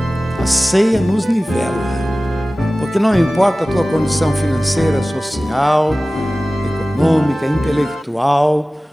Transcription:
Already playing: E1 E2 E3 A3 C4 A4 C5 E5 C6
0.37 C2 C3 E3 G3 C4 G4 A5
0.92 G1 G2 E3 G3 C4 G4
1.22 B4
1.42 D5
1.47 F2 F3 G#3 C4 F4 G#4 C5 G#5
1.73 C2 C3 F3 G#3 C4 G#4
2.30 C5
2.57 A1 A2 E3 A3 C4 A4 D5 A5
2.85 E5
3.12 E1 E2 E3 A3 C4 A4 D5 D6
3.40 E5
3.60 D6
3.66 G1 G2 E3 G3 C4 G4 D5 C6
3.93 G1 G2 E3 G3 C4 G4 C5
4.24 G4 D5
4.76 G1 G2 D3 G3 B3 G4 B5
5.32 D2 D3 G3 B3 G4 B5
5.63 D5
5.81 B5
5.87 C2 C3 D3 G3 C4 E4 G4 E5 C6
6.14 G1 G2 D3 G3 C4
6.18 E4
6.73 E5
6.98 F2 F3 A3 C4 G4 A4 C5 F5 A5
7.29 G5
7.53 C2 C3 F3 A3 C4 G4 C6
7.84 F5

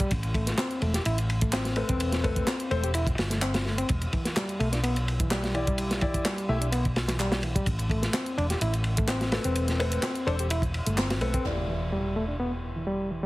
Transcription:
0.00 G3, kick
0.11 A1, kick, closed hi-hat, ride
0.23 closed hi-hat, ride
0.34 A3, kick, ride
0.47 snare, closed hi-hat
0.58 C4, snare, clap, closed hi-hat, ride
0.71 closed hi-hat
0.82 E1 A3, ride
0.94 G4, snare, closed hi-hat
1.05 A1 E4, closed hi-hat, ride
1.18 closed hi-hat, ride
1.30 ride
1.41 A3, kick, closed hi-hat
1.53 C4, snare, clap, closed hi-hat, ride
1.65 snare, closed hi-hat
1.76 A3 C4 A4 B4, ride
1.89 E1 C4, kick, closed hi-hat
2.00 closed hi-hat, ride
2.12 snare, closed hi-hat
2.24 A3 C4 A4 B4, kick, ride
2.36 kick, closed hi-hat
2.47 C4, snare, clap, closed hi-hat, ride
2.60 closed hi-hat
2.71 E1 A3 C4 A4 C5, ride
2.84 G4, closed hi-hat
2.94 E4, closed hi-hat, ride
3.07 kick, closed hi-hat
3.18 G1, snare, ride
3.30 A3, snare, closed hi-hat
3.42 C4, clap, closed hi-hat, ride
3.54 snare, closed hi-hat, ride
3.66 A3, snare
3.78 C4, closed hi-hat, ride
3.89 E1, kick, closed hi-hat, ride
4.01 closed hi-hat, ride
4.13 E3, kick, ride
4.25 snare, closed hi-hat
4.36 G3, snare, clap, closed hi-hat, ride
4.49 closed hi-hat
4.60 B1 A3, ride
4.72 D4, snare, closed hi-hat
4.83 B3, closed hi-hat, ride
4.96 closed hi-hat, ride
5.08 ride
5.20 E3, kick, closed hi-hat
5.31 G3, snare, clap, closed hi-hat, ride
5.44 snare, closed hi-hat
5.54 E3 E4 G4 D5, ride
5.67 G3, kick, closed hi-hat
5.78 closed hi-hat, ride
5.91 snare, closed hi-hat
6.01 E3 E4 G4 D5, kick, ride
6.14 kick, closed hi-hat
6.25 G3, snare, clap, closed hi-hat, ride
6.38 closed hi-hat
6.49 B1 A3 E4 G4 E5
6.61 D4, closed hi-hat
6.72 B3, closed hi-hat, ride
6.85 kick, closed hi-hat
6.96 snare, ride
7.08 E3, snare, closed hi-hat, ride
7.19 G3, clap, closed hi-hat, ride
7.32 snare, closed hi-hat
7.43 E3, ride
7.55 G3, kick, closed hi-hat
7.66 A1, kick, closed hi-hat, ride
7.79 closed hi-hat, ride
7.90 A3, kick, ride
8.03 snare, closed hi-hat
8.14 C4, snare, clap, closed hi-hat, ride
8.26 closed hi-hat
8.38 E1 D4, ride
8.50 G4, snare, closed hi-hat
8.61 A1 E4, closed hi-hat, ride
8.73 closed hi-hat, ride
8.84 ride
8.97 A3, kick, closed hi-hat
9.08 C4, snare, clap, closed hi-hat, ride
9.21 snare, closed hi-hat
9.32 A3 C4 A4 B4, snare, ride
9.44 E1 C4, closed hi-hat
9.56 closed hi-hat, ride
9.68 snare, closed hi-hat
9.79 A3 C4 A4 B4, ride
9.92 closed hi-hat, ride
10.03 C4, snare, clap, closed hi-hat, ride
10.15 closed hi-hat
10.27 E1 C4 D4 A4 C5, ride
10.39 G4, closed hi-hat
10.50 E4, closed hi-hat, ride
10.62 kick, closed hi-hat
10.74 ride
10.87 G1 A3, closed hi-hat
10.98 C4, snare, clap, closed hi-hat, ride
11.10 snare, closed hi-hat, ride
11.21 B1 A3 C4 A4 B4, ride
11.34 C4, kick, closed hi-hat
11.45 E1 E4 G4 D5, impact
11.69 E3
11.92 G3
12.16 A3
12.28 D4
12.40 B3
12.76 E3
12.87 G3
13.11 E3

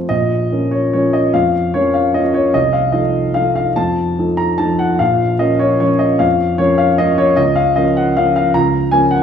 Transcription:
Already playing: F2 A3 C4 C5
0.09 A#1 D#5
0.52 F3 C#4 A#4
0.71 C#5
0.93 F3 C#4 A#4 C#5
1.13 D#5
1.34 F2 F5
1.74 F3 C#4 A#4 C#5
1.94 F5
2.14 F3 C#4 A#4 D#5
2.34 C#5
2.54 C2 D#5
2.73 F5
2.92 F3 D#4 A4 D#5
3.34 F3 D#4 A4 F5
3.55 F5
3.76 F2 A5
4.18 F3 D#4 A4
4.37 A#5
4.58 F3 D#4 A4 A5
4.79 F#5
4.99 A#1 F5
5.39 F3 C#4 A#4 D#5
5.59 C#5
5.80 F3 C#4 A#4 C#5
5.99 D#5
6.19 F2 F5
6.58 F3 C#4 A#4 C#5
6.78 F5
6.98 F3 C#4 A#4 D#5
7.18 C#5
7.36 C#2 D#5
7.56 F5
7.76 F3 C#4 A#4 D#5
7.97 F#5
8.17 F3 C#4 A#4 F5
8.36 F5
8.54 C#2 A#5
8.91 F3 C#4 A#4 G#5
9.11 F#5

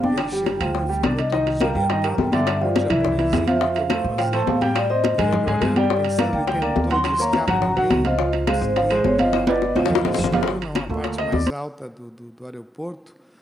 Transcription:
Already playing: G1
0.03 D4 D5 G5, high conga
0.18 high bongo, high conga, high timbale, claves
0.32 G3 G4, high bongo, high conga
0.46 high bongo, high conga, high timbale
0.60 D2 F3 F4, high bongo, high conga, high timbale, claves
0.75 high bongo, high conga
0.89 G3 G4, high conga
1.03 C2 D4 D5, high bongo, low bongo, high conga, high timbale, claves
1.18 D#5, high bongo, high timbale
1.32 D#3 D#4 D#5, high bongo, high conga
1.46 high bongo, high conga, high timbale
1.60 G3 G4 A#4 F5, high bongo, high conga, high timbale, claves
1.75 G2 G5, high bongo, high conga
1.89 D#3 D#4 D#5, high bongo, high conga, high timbale
2.04 G3 G4 A#4, high conga, high timbale, claves
2.18 G2, high bongo, low bongo, high conga
2.32 D3 D4 D5 E5, high bongo, high conga, high timbale
2.47 high bongo, high timbale, claves
2.61 F3 F4 G4 D5, high bongo, high conga
2.76 high bongo, high conga, high timbale
2.89 C2 E3 E4 E5, high bongo, high conga, low conga, high timbale, claves
3.04 high bongo, high conga, low conga
3.18 E3 E4 E5, high conga, high timbale
3.32 F2, high bongo, low bongo, high conga, high timbale, low timbale, claves
3.47 F3 F4 E5 F5, high bongo, high conga, high timbale
3.61 F3 F4 F5, high bongo
3.76 F5, high bongo, high conga, high timbale
3.90 A3 A4 C5, high bongo, high conga, high timbale, claves
4.04 A2, high bongo, high conga
4.18 F3 F4 F5 G5, high bongo, high conga, high timbale
4.33 A3 A4 C5 A5, high conga, high timbale, claves
4.47 A2 F5, high bongo, low bongo, high conga, low timbale
4.61 G3 G4 G5, high bongo, high conga, high timbale
4.76 D5, high bongo, high timbale, claves
4.90 C4 C5 D#5, high bongo, high conga
5.04 high bongo, high conga, high timbale
5.18 G#2 G#3 G#4 G#5, high bongo, high conga, low conga, high timbale, claves
5.33 high bongo, high conga, low conga
5.47 G#2 G#3 G#4 G#5, high conga, high timbale
5.61 G2, high bongo, low bongo, high conga, high timbale, claves
5.76 G3 G4 D5 G5, high bongo, high conga, high timbale
5.90 G3 G4, high bongo, high conga
6.05 high bongo, high conga, high timbale
6.18 A#3 A#4 D5 F5, high bongo, high conga, high timbale, claves
6.33 D2 G5, high bongo, high conga
6.47 G3 G4 G5, high bongo, high conga, high timbale
6.62 A#3 A#4 D5, high conga, high timbale, claves
6.76 D#2, high bongo, low bongo, high conga
6.90 F#3 F#4 F#5 C6, high bongo, high conga, high timbale
7.04 high bongo, high conga, high timbale, claves
7.19 A#3 A#4 C#5 A#5, high bongo, high conga
7.33 high bongo, high conga, high timbale
7.47 G#1 F#3 F#4 F#5, high bongo, high conga, low conga, high timbale, claves
7.62 high bongo, high conga, low conga
7.76 A#1 F#3 F#4 F#5, high conga, high timbale
7.90 C#2, high bongo, low bongo, high conga, high timbale, claves
8.05 F3 F4 D#5 F5, high bongo, high conga, high timbale
8.19 F3 F4 F5, high bongo
8.33 high bongo, high conga, high timbale
8.47 G#3 G#4 C5 F5, high bongo, high conga, high timbale, claves
8.61 G#1 C5, high bongo, high conga
8.76 F3 F4 F5, high bongo, high conga, high timbale
8.90 G#3 G#4 C5, high conga, high timbale, claves
9.04 G1 C#5, high bongo, low bongo, high conga
9.19 F3 F4 D#5 F5, high bongo, high conga, high timbale
9.33 high bongo, high conga, high timbale, claves
9.47 B3 B4 D5, high bongo, high conga, high timbale
9.62 high bongo
9.75 D2 F3 F4 F5, high bongo, high conga, high timbale, claves
9.85 high bongo
9.90 low conga
9.95 high bongo
10.04 G#1 F3 F4 F5, low bongo, low timbale
10.14 low bongo
10.18 G1, low conga, claves
10.24 low bongo
10.32 F3 F4 F5, low conga, low timbale
10.43 low bongo, high conga
10.48 high bongo
10.61 high bongo, high conga, high timbale
10.75 high bongo, high conga, high timbale, claves
10.89 D2 A3 A#3 F4, high bongo, high conga
11.04 high bongo, high conga, high timbale
11.18 D#5, high conga, high timbale, claves
11.32 D#2 D5, high bongo, low bongo, high conga
11.46 C5, high bongo, high conga, high timbale

